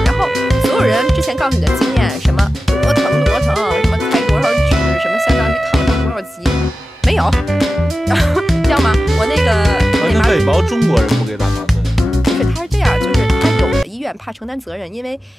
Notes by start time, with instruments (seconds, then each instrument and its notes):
0.06 fingered electric bass A1, alto saxophone B4, kick, closed hi-hat
0.22 closed hi-hat
0.35 clean electric guitar C4 G4 B4, closed hi-hat
0.50 fingered electric bass A1, alto saxophone C5, kick, snare, closed hi-hat
0.64 clean electric guitar C4 G4 B4, snare
0.79 fingered electric bass A2, closed hi-hat
0.93 horn section E4 G4 C5, snare, open hi-hat
1.09 fingered electric bass D2, kick, closed hi-hat
1.23 closed hi-hat
1.38 horn section E4 G4 C5, muted fingered electric bass stroke, closed hi-hat
1.51 fingered electric bass E2, closed hi-hat
1.67 clean electric guitar C4 G4 B4, horn section E4 G4 C5, kick, closed hi-hat
1.81 snare
1.96 fingered electric bass A2, clean electric guitar C4 G4 B4, kick
2.09 open hi-hat
2.25 fingered electric bass C#2, clean electric guitar C4 G4 B4, kick, closed hi-hat
2.39 fingered electric bass D2, kick, closed hi-hat
2.55 snare, closed hi-hat
2.68 clean electric guitar C4 F#4 B4, alto saxophone D5, kick, closed hi-hat
2.83 fingered electric bass A2, kick, closed hi-hat
2.97 clean electric guitar C4 F#4 B4, muted fingered electric bass stroke, snare, clap
3.12 fingered electric bass D3, closed hi-hat
3.26 horn section E4 F#4 B4, kick, open hi-hat
3.41 fingered electric bass D2, closed hi-hat
3.56 alto saxophone A4, closed hi-hat
3.70 horn section E4 F#4 B4, muted fingered electric bass stroke, closed hi-hat
3.84 fingered electric bass E2, kick, snare, closed hi-hat
3.99 clean electric guitar C4 F#4 B4, horn section E4 F#4 B4, closed hi-hat
4.12 alto saxophone B4, snare, clap
4.29 fingered electric bass D3, kick, closed hi-hat
4.42 alto saxophone D5, snare, open hi-hat
4.57 fingered electric bass C#2, closed hi-hat
4.71 fingered electric bass D2, clean electric guitar C4 F#4 B4, horn section E4 F#4 B4, alto saxophone E5, kick, snare, crash
5.29 fingered electric bass D2, clean electric guitar C4 F#4 B4, horn section E4 F#4 B4, kick, snare
5.73 fingered electric bass D2, clean electric guitar C4 F#4 B4, horn section E4 F#4 B4, kick, snare
5.87 fingered electric bass D2, clean electric guitar C4 F#4 B4, horn section E4 F#4 B4, kick, snare
6.46 fingered electric bass D2, clean electric guitar C4 F#4 B4, horn section E4 F#4 B4, kick, snare, crash
7.04 fingered electric bass E2, kick, closed hi-hat
7.19 snare
7.33 alto saxophone B3, clean electric guitar D4 G4 B4, kick, closed hi-hat
7.47 fingered electric bass G2, alto saxophone D4, closed hi-hat
7.61 clean electric guitar D4 G4 B4, muted fingered electric bass stroke, snare, clap
7.78 fingered electric bass E2
7.90 alto saxophone E4, closed hi-hat
8.07 fingered electric bass G2, closed hi-hat
8.20 fingered electric bass E2, alto saxophone D4, kick, closed hi-hat
8.35 alto saxophone G4, closed hi-hat
8.49 fingered electric bass E3, alto saxophone E4, kick, snare, closed hi-hat
8.64 clean electric guitar D4 G4 B4, kick, closed hi-hat
8.78 fingered electric bass E2, alto saxophone G4, snare, clap
8.94 clean electric guitar D4 G4 B4, kick, closed hi-hat
9.07 fingered electric bass D#2, alto saxophone A4, snare, open hi-hat
9.23 clean electric guitar D4 G4 B4, closed hi-hat
9.36 fingered electric bass E2, alto saxophone B4, closed hi-hat
9.52 alto saxophone G4, closed hi-hat
9.65 clean electric guitar D4 G4 B4, alto saxophone B4, kick, closed hi-hat
9.79 fingered electric bass G2, kick, snare, closed hi-hat
9.94 clean electric guitar D4 G4 B4, muted fingered electric bass stroke, snare, clap
10.09 fingered electric bass E2, alto saxophone G4, closed hi-hat
10.23 alto saxophone G4, kick, snare, closed hi-hat
10.39 fingered electric bass G2, closed hi-hat
10.52 fingered electric bass E2, alto saxophone A4, closed hi-hat
10.68 alto saxophone G4, closed hi-hat
10.82 fingered electric bass E3, closed hi-hat
10.97 clean electric guitar D4 G4 B4, kick, snare, closed hi-hat
11.09 fingered electric bass B2, snare, clap
11.26 closed hi-hat
11.40 fingered electric bass G#1, clean electric guitar D4 G4 B4, open hi-hat
11.56 closed hi-hat
11.69 fingered electric bass A1, kick, closed hi-hat
11.85 snare, closed hi-hat
11.98 clean electric guitar G3 C#4 F#4, kick, closed hi-hat
12.13 fingered electric bass B1, closed hi-hat
12.26 clean electric guitar G3 C#4 F#4, snare, clap
12.42 fingered electric bass A1, closed hi-hat
12.56 closed hi-hat
12.71 fingered electric bass B1, closed hi-hat
12.85 fingered electric bass A1, alto saxophone B4, kick, closed hi-hat
13.00 clean electric guitar G3 C#4 F#4, closed hi-hat
13.14 fingered electric bass A2, alto saxophone A4, kick, snare, closed hi-hat
13.29 clean electric guitar G3 C#4 F#4, kick, closed hi-hat
13.42 fingered electric bass A2, snare, clap
13.58 clean electric guitar G3 C#4 F#4, kick
13.72 fingered electric bass G#1, alto saxophone C#5, snare, open hi-hat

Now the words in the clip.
然后所有人之前告诉你的经验，什么多疼多疼，什么开多少指，什么相当于烫伤多少级，没有。然后你知道吗？我那个啊，那麻醉那为毛中国人不给打麻醉呢？不是，他是这样，就是他有的医院怕承担责任，因为